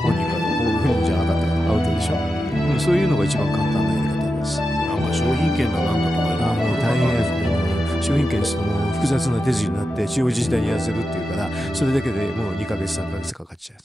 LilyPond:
<<
  \new Staff \with { instrumentName = "Violin section" } { \time 3/4 \key e \minor \tempo 4 = 71 a''4 g''4 fis''4 | e''4 a''4 r8 a''8 | g''4 fis''4 e''4 | d''4 g''4 r4 |
e''2. | }
  \new Staff \with { instrumentName = "Felt piano" } { \time 3/4 \key e \minor e,8 d'8 b'8 d''8 e''8 d''8 | d,8 d'8 d''8 e'8 e''8 d''8 | e,8 d'8 c''8 d''8 e''8 d''8 | e,8 e'8 b'8 e''8 g''8 e''8 |
<e, e d' g' b' g''>2. | }
  \new Staff \with { instrumentName = "Harp" } { \time 3/4 \key e \minor << { <b b'>2. | r2. | r2. | r2. |
<e d' e' g' b' g''>2. | } \\ { \tuplet 3/2 { e8 b8 d'8 e'8 b'8 d''8 e''8 d''8 e'8 } | \tuplet 3/2 { d8 a8 d'8 e'8 d''8 e'8 e''8 d''8 e'8 } | \tuplet 3/2 { e8 c'8 d'8 e'8 c''8 d''8 e''8 d''8 e'8 } | \tuplet 3/2 { e8 b8 e'8 g'8 b'8 e''8 g''8 e''8 g'8~ } |
g'2. | } >> }
  \new Staff \with { instrumentName = "Viola section" } { \clef bass \time 3/4 \key e \minor << { e'2.~ | e'2. | d'2. | g'2~ g'8. r16 |
g'2. | } \\ { e16 g16 b16 d'16 b16 g16 e16 g16 b16 d'16 b16 g16 | d16 e16 a16 d'16 a16 e16 d16 e16 a16 d'16 a16 e16 | d16 e16 g16 c'16 g16 e16 d16 e16 g16 c'16 g16 e16 | d16 e16 g16 b16 g16 e16 d16 e16 g16 b16 g16 e16 |
d'2. | } >> }
  \new Staff \with { instrumentName = "Cello section" } { \clef bass \time 3/4 \key e \minor e,2. | d,2. | e,2.~ | e,2~ e,8. r16 |
e,2. | }
>>